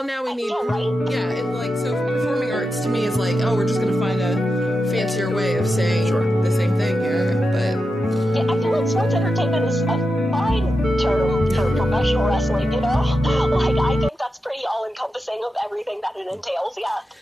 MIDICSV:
0, 0, Header, 1, 5, 480
1, 0, Start_track
1, 0, Key_signature, 2, "minor"
1, 0, Tempo, 612245
1, 542, Time_signature, 4, 2, 24, 8
1, 11045, End_track
2, 0, Start_track
2, 0, Title_t, "Soft synth lead"
2, 0, Program_c, 0, 80
2, 325, Note_on_c, 0, 68, 74
2, 566, Note_on_c, 0, 69, 87
2, 578, Note_off_c, 0, 68, 0
2, 1520, Note_on_c, 0, 71, 100
2, 1532, Note_off_c, 0, 69, 0
2, 1998, Note_on_c, 0, 74, 89
2, 2010, Note_off_c, 0, 71, 0
2, 2230, Note_off_c, 0, 74, 0
2, 2238, Note_on_c, 0, 68, 82
2, 2479, Note_on_c, 0, 69, 97
2, 2490, Note_off_c, 0, 68, 0
2, 3429, Note_on_c, 0, 71, 100
2, 3440, Note_off_c, 0, 69, 0
2, 3905, Note_off_c, 0, 71, 0
2, 3912, Note_on_c, 0, 74, 91
2, 4161, Note_on_c, 0, 68, 82
2, 4173, Note_off_c, 0, 74, 0
2, 4410, Note_on_c, 0, 69, 97
2, 4422, Note_off_c, 0, 68, 0
2, 5348, Note_on_c, 0, 71, 104
2, 5360, Note_off_c, 0, 69, 0
2, 5814, Note_on_c, 0, 73, 91
2, 5826, Note_off_c, 0, 71, 0
2, 6068, Note_on_c, 0, 68, 78
2, 6079, Note_off_c, 0, 73, 0
2, 6302, Note_off_c, 0, 68, 0
2, 6307, Note_on_c, 0, 69, 95
2, 7039, Note_on_c, 0, 73, 85
2, 7051, Note_off_c, 0, 69, 0
2, 7266, Note_on_c, 0, 71, 91
2, 7278, Note_off_c, 0, 73, 0
2, 7984, Note_off_c, 0, 71, 0
2, 8495, Note_on_c, 0, 69, 90
2, 9193, Note_on_c, 0, 71, 104
2, 9205, Note_off_c, 0, 69, 0
2, 9668, Note_on_c, 0, 74, 91
2, 9680, Note_off_c, 0, 71, 0
2, 10025, Note_off_c, 0, 74, 0
2, 10407, Note_on_c, 0, 69, 91
2, 11045, Note_off_c, 0, 69, 0
2, 11045, End_track
3, 0, Start_track
3, 0, Title_t, "Clean electric guitar"
3, 0, Program_c, 1, 27
3, 542, Note_on_c, 1, 47, 63
3, 787, Note_on_c, 1, 62, 48
3, 1026, Note_on_c, 1, 66, 51
3, 1258, Note_off_c, 1, 62, 0
3, 1268, Note_on_c, 1, 62, 48
3, 1504, Note_off_c, 1, 66, 0
3, 1507, Note_on_c, 1, 64, 52
3, 1628, Note_off_c, 1, 64, 0
3, 1628, Note_on_c, 1, 66, 47
3, 1737, Note_off_c, 1, 62, 0
3, 1747, Note_on_c, 1, 62, 50
3, 1975, Note_off_c, 1, 66, 0
3, 1984, Note_on_c, 1, 66, 58
3, 2216, Note_off_c, 1, 62, 0
3, 2225, Note_on_c, 1, 62, 46
3, 2453, Note_off_c, 1, 47, 0
3, 2463, Note_on_c, 1, 47, 71
3, 2689, Note_off_c, 1, 62, 0
3, 2698, Note_on_c, 1, 62, 52
3, 2941, Note_off_c, 1, 66, 0
3, 2944, Note_on_c, 1, 66, 52
3, 3173, Note_off_c, 1, 62, 0
3, 3182, Note_on_c, 1, 62, 47
3, 3420, Note_off_c, 1, 66, 0
3, 3423, Note_on_c, 1, 66, 54
3, 3653, Note_off_c, 1, 62, 0
3, 3663, Note_on_c, 1, 62, 51
3, 3901, Note_off_c, 1, 66, 0
3, 3904, Note_on_c, 1, 66, 57
3, 4133, Note_off_c, 1, 62, 0
3, 4143, Note_on_c, 1, 62, 49
3, 4379, Note_off_c, 1, 47, 0
3, 4382, Note_on_c, 1, 45, 73
3, 4430, Note_off_c, 1, 62, 0
3, 4627, Note_on_c, 1, 61, 48
3, 4863, Note_off_c, 1, 66, 0
3, 4866, Note_on_c, 1, 66, 54
3, 5102, Note_off_c, 1, 61, 0
3, 5105, Note_on_c, 1, 61, 48
3, 5337, Note_off_c, 1, 66, 0
3, 5340, Note_on_c, 1, 66, 60
3, 5579, Note_off_c, 1, 61, 0
3, 5582, Note_on_c, 1, 61, 53
3, 5816, Note_off_c, 1, 66, 0
3, 5820, Note_on_c, 1, 66, 57
3, 6057, Note_off_c, 1, 61, 0
3, 6061, Note_on_c, 1, 61, 49
3, 6291, Note_off_c, 1, 45, 0
3, 6300, Note_on_c, 1, 45, 69
3, 6535, Note_off_c, 1, 61, 0
3, 6539, Note_on_c, 1, 59, 53
3, 6773, Note_off_c, 1, 66, 0
3, 6776, Note_on_c, 1, 64, 55
3, 7010, Note_off_c, 1, 59, 0
3, 7013, Note_on_c, 1, 59, 52
3, 7245, Note_off_c, 1, 64, 0
3, 7254, Note_on_c, 1, 64, 57
3, 7494, Note_off_c, 1, 59, 0
3, 7497, Note_on_c, 1, 59, 51
3, 7728, Note_off_c, 1, 64, 0
3, 7737, Note_on_c, 1, 64, 56
3, 7975, Note_off_c, 1, 59, 0
3, 7978, Note_on_c, 1, 59, 51
3, 8213, Note_off_c, 1, 45, 0
3, 8216, Note_on_c, 1, 47, 68
3, 8268, Note_off_c, 1, 64, 0
3, 8451, Note_off_c, 1, 59, 0
3, 8454, Note_on_c, 1, 62, 53
3, 8699, Note_on_c, 1, 66, 62
3, 8940, Note_on_c, 1, 57, 51
3, 9169, Note_off_c, 1, 62, 0
3, 9179, Note_on_c, 1, 62, 56
3, 9412, Note_off_c, 1, 57, 0
3, 9415, Note_on_c, 1, 57, 51
3, 9648, Note_off_c, 1, 62, 0
3, 9657, Note_on_c, 1, 62, 51
3, 9894, Note_off_c, 1, 57, 0
3, 9897, Note_on_c, 1, 57, 52
3, 10130, Note_off_c, 1, 47, 0
3, 10140, Note_on_c, 1, 47, 74
3, 10372, Note_off_c, 1, 62, 0
3, 10381, Note_on_c, 1, 62, 58
3, 10616, Note_off_c, 1, 66, 0
3, 10619, Note_on_c, 1, 66, 55
3, 10858, Note_off_c, 1, 57, 0
3, 10861, Note_on_c, 1, 57, 53
3, 11045, Note_off_c, 1, 47, 0
3, 11045, Note_off_c, 1, 57, 0
3, 11045, Note_off_c, 1, 62, 0
3, 11045, Note_off_c, 1, 66, 0
3, 11045, End_track
4, 0, Start_track
4, 0, Title_t, "Analog synth pad"
4, 0, Program_c, 2, 89
4, 535, Note_on_c, 2, 47, 78
4, 538, Note_on_c, 2, 54, 74
4, 538, Note_on_c, 2, 62, 86
4, 540, Note_on_c, 2, 57, 71
4, 4347, Note_off_c, 2, 47, 0
4, 4349, Note_off_c, 2, 62, 0
4, 4350, Note_off_c, 2, 57, 0
4, 4381, Note_on_c, 2, 59, 66
4, 4385, Note_on_c, 2, 45, 80
4, 4387, Note_on_c, 2, 61, 87
4, 6269, Note_off_c, 2, 54, 0
4, 6302, Note_on_c, 2, 57, 71
4, 6306, Note_on_c, 2, 52, 76
4, 8190, Note_off_c, 2, 59, 0
4, 8192, Note_off_c, 2, 45, 0
4, 8193, Note_off_c, 2, 61, 0
4, 8203, Note_off_c, 2, 57, 0
4, 8205, Note_off_c, 2, 52, 0
4, 8229, Note_on_c, 2, 50, 76
4, 8234, Note_on_c, 2, 59, 94
4, 8235, Note_on_c, 2, 57, 73
4, 10127, Note_off_c, 2, 57, 0
4, 10136, Note_on_c, 2, 57, 76
4, 11045, Note_off_c, 2, 50, 0
4, 11045, Note_off_c, 2, 57, 0
4, 11045, Note_off_c, 2, 59, 0
4, 11045, End_track
5, 0, Start_track
5, 0, Title_t, "Fingered electric bass"
5, 0, Program_c, 3, 33
5, 8224, Note_on_c, 3, 35, 95
5, 8911, Note_off_c, 3, 35, 0
5, 8939, Note_on_c, 3, 30, 74
5, 9397, Note_off_c, 3, 30, 0
5, 9419, Note_on_c, 3, 35, 87
5, 10109, Note_off_c, 3, 35, 0
5, 10143, Note_on_c, 3, 35, 85
5, 10598, Note_off_c, 3, 35, 0
5, 10619, Note_on_c, 3, 35, 76
5, 11045, Note_off_c, 3, 35, 0
5, 11045, End_track
0, 0, End_of_file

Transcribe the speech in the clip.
oh, now we oh, need, Yeah, right? yeah, and like so, performing arts to me is like, oh, we're just going to find a fancier way of saying Sure. the same thing here, mm. but Yeah, I feel like sports entertainment is a fine term for professional wrestling, you know? Like, I think that's pretty all encompassing of everything that it entails, yeah.